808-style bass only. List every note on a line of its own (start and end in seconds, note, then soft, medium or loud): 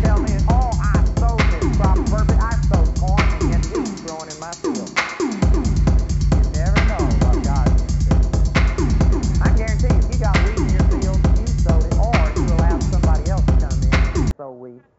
0.27 0.38 F#1 loud
0.39 0.50 F#1 medium
0.72 0.83 F#1 loud
0.84 0.94 F#1 medium
1.17 1.28 F#1 medium
1.29 1.39 F#1 medium
1.62 1.73 F#1 loud
1.74 1.84 F#1 medium
2.07 2.18 F#1 loud
2.18 2.29 F#1 medium
2.51 2.63 F#1 loud
2.63 2.74 F#1 medium
2.96 3.07 F#1 loud
3.08 3.18 F#1 medium
3.41 3.52 F#1 loud
3.53 3.63 F#1 medium
5.65 5.76 F#1 loud
5.76 5.87 F#1 medium
6.09 6.21 F#1 loud
6.21 6.32 F#1 medium
6.54 6.65 F#1 loud
6.66 6.76 F#1 medium
6.99 7.10 F#1 loud
7.11 7.21 F#1 medium
7.44 7.55 F#1 loud
7.56 7.66 F#1 medium
7.89 8.00 F#1 loud
8.00 8.11 F#1 medium
8.34 8.45 F#1 loud
8.45 8.56 F#1 medium
8.78 8.89 F#1 loud
8.90 9.00 F#1 medium
9.23 9.34 F#1 loud
9.35 9.45 F#1 medium
9.68 9.79 F#1 loud
9.80 9.90 F#1 medium
10.13 10.24 F#1 loud
10.24 10.35 F#1 medium
10.57 10.68 F#1 loud
10.69 10.79 F#1 medium
11.02 11.13 F#1 loud
11.14 11.24 F#1 medium
11.47 11.58 F#1 loud
11.58 11.69 F#1 medium
11.92 12.03 F#1 loud
12.03 12.14 F#1 medium
12.36 12.47 F#1 loud
12.48 12.58 F#1 medium
12.81 12.92 F#1 loud
12.93 13.03 F#1 medium
13.26 13.37 F#1 loud
13.37 13.48 F#1 medium
13.71 13.82 F#1 loud
13.82 13.93 F#1 medium
14.15 14.27 F#1 loud
14.27 14.31 F#1 medium